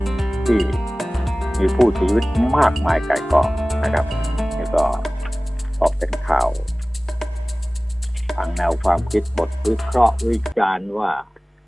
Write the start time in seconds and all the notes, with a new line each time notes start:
Already playing: A#1 D3 G3 A#3 D4 F4
0.06 C4, shaker
0.19 C2 G3, kick, shaker
0.33 darbuka dum, shaker
0.46 G4, darbuka ka, darbuka tek, shaker
0.60 C2, claves, shaker
0.73 A#3, kick, shaker
0.87 shaker
1.00 F3, snare, darbuka ka, shaker
1.14 C2, darbuka tek, shaker
1.27 A#3, kick, shaker
1.41 G4, darbuka ka, shaker
1.54 C2, shaker
1.68 G3, shaker
1.81 kick, snare, shaker
1.95 C2 A#3, darbuka ka, darbuka tek, shaker
2.08 darbuka ka, shaker
2.22 D4, claves, shaker
2.35 D2 A3, kick, shaker
2.49 darbuka dum, shaker
2.61 D3, darbuka ka, darbuka tek, shaker
2.76 D2, claves, shaker
2.89 G4, kick, shaker
3.03 shaker
3.16 F4, darbuka ka, shaker
3.30 D2, darbuka tek, shaker
3.43 A3, kick, shaker
3.57 A3, shaker
3.70 D2 D3, shaker
3.84 A3, darbuka ka, darbuka tek, darbuka dum, shaker
3.97 kick, snare, shaker
4.11 A1 C4, darbuka ka, darbuka dum, claves, shaker
4.24 darbuka ka, shaker
4.38 A3, shaker
4.51 G1, shaker
4.65 shaker
4.78 shaker
4.93 shaker
5.05 snare, shaker
5.20 shaker
5.33 shaker
5.46 shaker
5.59 shaker
5.73 shaker
5.86 shaker
6.01 shaker
6.13 snare, shaker
6.28 shaker
6.40 shaker
6.55 shaker
6.67 A#1, shaker
6.82 shaker
6.95 shaker
7.08 snare, shaker
7.21 snare, shaker
7.36 shaker
7.49 shaker
7.63 shaker
7.75 shaker
7.90 shaker
8.03 shaker
8.17 shaker
8.29 snare, shaker
8.44 shaker
8.57 shaker
8.71 shaker
8.83 C2, shaker
8.97 darbuka dum, shaker
9.11 darbuka ka, shaker
9.25 shaker
9.38 snare, shaker
9.52 shaker
9.65 darbuka ka, shaker
9.79 darbuka tek, shaker
9.92 shaker
10.06 darbuka ka, shaker
10.19 shaker
10.33 shaker
10.46 snare, shaker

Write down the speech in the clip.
ที่มีผู้เสียชีวิตมากมายกายกองนะครับนี่ก็ก็เป็นข่าวทางแนวความคิดบทวิเคราะห์วิจารณ์ว่า